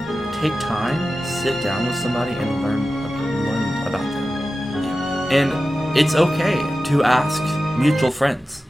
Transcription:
Already playing: harp G#2 D#3 G#3 C4 G#4, grand piano D#3 G#3 C4
0.06 double bass section F1, harp F2, grand piano F2, french horn section G#3, cello section G#3, viola section C4 G#4, clarinet G#4, oboe G#4, violin section G#5 G#6
0.34 grand piano C3
0.46 harp C3, viola section C4 G#4
0.60 grand piano C4
0.83 double bass section F1, grand piano C3, french horn section F3, cello section F3, harp G#3, viola section C4 G#4, clarinet F4, oboe F4, violin section F5 F6
1.11 grand piano C4
1.23 viola section C4 G#4, harp G#4
1.38 grand piano A#3
1.61 double bass section F1, harp C4, viola section C4 G#4, grand piano C4
1.86 grand piano C3
2.00 viola section C4 G#4, harp G#4
2.14 grand piano G#3
2.38 double bass section C#2, grand piano C#2, cello section C#3, harp C#3, french horn section C#3, clarinet C#4, viola section C#4 G#4, oboe C#4, violin section C#5 C#6
2.66 grand piano G#2
2.79 harp G#3, viola section C#4 G#4
2.92 grand piano C#4
3.18 double bass section C#2, grand piano G#2, cello section A#3, french horn section A#3, viola section C#4 G#4, harp C#4, oboe A#4, clarinet A#4, violin section A#5 A#6
3.46 grand piano C#4
3.58 viola section C#4 G#4, harp G#4
3.72 grand piano C4
3.97 double bass section C#2, cello section G#3, french horn section G#3, grand piano C#4, viola section C#4 G#4, clarinet G#4, oboe G#4, harp C#5, violin section G#5 G#6
4.23 grand piano G#2
4.36 viola section C#4 G#4, harp G#4
4.48 grand piano G#3
4.73 double bass section F#1, grand piano F#2, harp F#2, cello section F#3, french horn section F#3, viola section C#4 G#4, clarinet F#4, oboe F#4, violin section F#5 F#6
5.00 grand piano C#3
5.11 harp C#3, viola section C#4 G#4
5.23 grand piano C#4
5.47 double bass section F#1, grand piano C#3, french horn section D#3, cello section D#3, harp G#3, viola section C#4 G#4, clarinet D#4, violin section D#5 D#6
5.51 oboe D#4
5.74 grand piano C#4
5.86 viola section C#4 G#4, harp F#4
6.00 grand piano C4
6.24 double bass section F#1, viola section C#4 G#4, grand piano C#4, harp G#4
6.50 grand piano C#3
6.62 viola section C#4 G#4, harp F#4
6.76 grand piano G#3
6.99 double bass section G#1, harp G#2, timpani G#2, grand piano G#2, cello section D#3, french horn section D#3, viola section C4 G#4, oboe D#4, clarinet D#4, violin section D#5 D#6
7.28 grand piano D#3
7.39 harp D#3, viola section C4 G#4
7.55 grand piano C4
7.80 double bass section G#1, grand piano D#3, harp G#3, viola section C4 G#4, french horn section C4, cello section C4, clarinet C5, oboe C5, violin section C6 C7

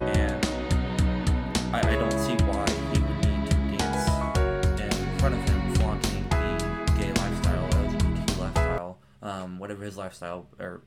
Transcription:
Already playing: grand piano B2 C#4 D#4 F#4 B4 D#5, string section C#3 F#3 B3 D#4
0.14 slap bass B1, kick, closed hi-hat
0.29 closed hi-hat
0.43 slap bass B1, snare, closed hi-hat, tambourine
0.71 slap bass B1, kick, closed hi-hat
0.99 slap bass B1, kick, closed hi-hat
1.27 slap bass B1, kick, closed hi-hat
1.55 slap bass B1, snare, closed hi-hat, tambourine
1.83 slap bass C#2, string section C#3 E3 G#3 E4, grand piano C#3 E4 G#4 B4, kick, closed hi-hat
1.90 grand piano C#5
2.11 closed hi-hat
2.39 slap bass C#2, kick, closed hi-hat
2.53 closed hi-hat
2.67 slap bass C#2, snare, closed hi-hat, tambourine
2.95 slap bass C#2, kick, closed hi-hat
3.23 slap bass C#2, kick, closed hi-hat
3.51 slap bass C#2, kick, closed hi-hat
3.79 slap bass C#2, grand piano A#4 F#5 G#5, snare, closed hi-hat, tambourine
3.93 grand piano B4 G#5, closed hi-hat
4.07 slap bass C#2, grand piano D#5 E5 B5, kick, open hi-hat
4.21 grand piano E5 C#6
4.35 slap bass F#1, string section C#3 F#3 A#3 F#4, grand piano F#4 A#4 C#5, kick, closed hi-hat, tambourine
4.63 slap bass F#1, kick, closed hi-hat, tambourine
4.77 closed hi-hat
4.91 slap bass F#1, snare, closed hi-hat, tambourine
5.19 slap bass F#1, kick, closed hi-hat, tambourine
5.47 slap bass F#1, kick, closed hi-hat, tambourine
5.75 slap bass F#1, kick, closed hi-hat, tambourine
6.03 slap bass F#1, snare, closed hi-hat, tambourine
6.31 slap bass E1, string section B2 E3 G#3 E4, grand piano E3 G#4 B4 E5, kick, closed hi-hat, tambourine
6.60 closed hi-hat, tambourine
6.87 slap bass E1, kick, closed hi-hat, tambourine
7.02 closed hi-hat
7.16 slap bass E1, snare, closed hi-hat, tambourine
7.44 slap bass E1, kick, closed hi-hat, tambourine
7.72 slap bass E1, kick, closed hi-hat, tambourine
8.00 slap bass E1, kick, closed hi-hat
8.28 slap bass E1, snare, closed hi-hat, tambourine
8.56 slap bass E1, grand piano G#4 B4 E5, kick, closed hi-hat, tambourine

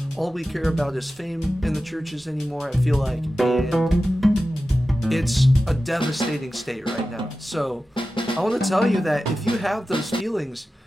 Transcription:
0.11 closed hi-hat
0.43 upright bass D#3, closed hi-hat
0.64 upright bass E3, closed hi-hat
0.77 upright bass C#3, closed hi-hat
1.09 closed hi-hat
1.42 upright bass F#3, closed hi-hat
1.62 upright bass G#3
1.74 upright bass E3, closed hi-hat
2.07 closed hi-hat
2.40 closed hi-hat
2.60 closed hi-hat
2.72 upright bass B2, closed hi-hat
2.93 upright bass C#3, closed hi-hat
3.05 upright bass D#3, closed hi-hat
3.26 upright bass G#2
3.38 upright bass B2, closed hi-hat
3.58 upright bass D#3
3.71 upright bass E3, closed hi-hat
3.91 upright bass F3, closed hi-hat
4.03 upright bass F#3, closed hi-hat
4.23 upright bass G#3
4.36 upright bass E3, closed hi-hat
4.56 upright bass C#3, closed hi-hat
4.69 upright bass B2, closed hi-hat
4.89 upright bass A#2
5.02 upright bass A2, closed hi-hat
5.22 upright bass A#2
5.34 upright bass C3, closed hi-hat
5.55 upright bass A2, closed hi-hat
5.67 upright bass A#2, closed hi-hat
6.00 snare
6.20 snare
6.32 hi-hat pedal
6.53 snare
6.86 snare
6.98 mid tom
7.19 mid tom
7.30 hi-hat pedal
7.52 mid tom
7.96 snare
8.17 snare
8.28 snare, hi-hat pedal
8.49 snare
8.61 high tom
8.81 high tom
8.94 mid tom
9.14 mid tom
9.26 floor tom, hi-hat pedal
9.47 snare
9.92 snare
10.12 snare

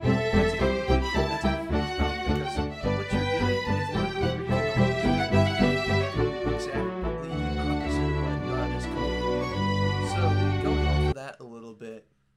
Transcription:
0.04 double bass section E1, viola section G3 C4, violin section G4 C5 E5, cello section A4
0.33 double bass section E1, viola section G3 C4, violin section G4 C5
0.60 double bass section C2, viola section G3 E4, violin section G4 C5, cello section G4
0.88 double bass section C2, viola section G3 E4, violin section G4 C5 G5
1.03 violin section B5
1.15 double bass section C#2, viola section G3 E4, cello section E4, violin section G4 A#4 A5
1.44 double bass section C#2, viola section G3 E4, violin section G4 A#4 G5
1.71 double bass section D2, viola section A3 D4, violin section D4 A4 F#5, cello section F#4
1.99 double bass section D2, viola section A3 D4, violin section D4 A4
2.27 double bass section D2, viola section A3 D4, violin section D4 A4
2.44 violin section G5
2.55 double bass section D2, viola section A3 D4, violin section D4 A4 F#5
2.71 violin section E5
2.84 double bass section G1, viola section G3 B3, violin section D4 B4 D5, cello section B4
3.12 double bass section G1, viola section G3 B3, violin section D4 B4 G5
3.40 double bass section G1, viola section G3 B3, violin section D4 B4 B5
3.67 double bass section G1, viola section G3 B3, violin section D4 B4 A5
3.94 double bass section E1, viola section G3 E4, violin section G4 C5 G5, cello section G4
4.22 double bass section E1, viola section G3 E4, violin section G4 C5 F#5
4.49 double bass section E1, viola section G3 E4, violin section G4 C5 E5, cello section A4
4.76 double bass section E1, viola section G3 E4, cello section G4, violin section G4 C5
5.03 double bass section G1, viola section G3 B3, cello section E4, violin section G4 B4 G5
5.19 violin section F#5
5.32 double bass section G1, viola section G3 B3, violin section G4 B4 E5
5.48 violin section F#5
5.60 double bass section G1, viola section G3 B3, cello section G4, violin section G4 B4 E5
5.88 double bass section G1, viola section G3 B3, violin section G4 B4
6.04 violin section C#5
6.16 double bass section A1, viola section D3 D4, cello section F#4, violin section F#4 A4 D5
6.45 double bass section A1, viola section D3 D4, violin section F#4 A4
6.73 double bass section A1, viola section F#3, violin section E4 A4
7.02 double bass section A1, viola section E3, violin section E4 A4
7.30 double bass section D2, cello section D3, violin section F#4 F#5
7.58 viola section D4 F#4
7.85 double bass section D2, cello section D3, violin section E4 E5
8.13 viola section D4 F#4
8.28 violin section D4 D5
8.40 double bass section B1, cello section B2, viola section D4 F#4, violin section D4 D5
8.68 viola section D4 F#4
8.84 violin section E4 E5
8.96 double bass section B1, cello section B2, violin section B4 B5
9.25 viola section D4 F#4
9.41 violin section C#5 C#6
9.53 double bass section G1, cello section G2, violin section B4 B5
9.81 viola section D4 F#4
10.08 double bass section G1, cello section G2, violin section G4 G5
10.36 viola section D4 F#4
10.51 violin section F#4 F#5
10.63 double bass section D2, cello section D3, viola section D4 F#4, violin section F#4 F#5
10.91 viola section D4 F#4
11.07 violin section G4 G5

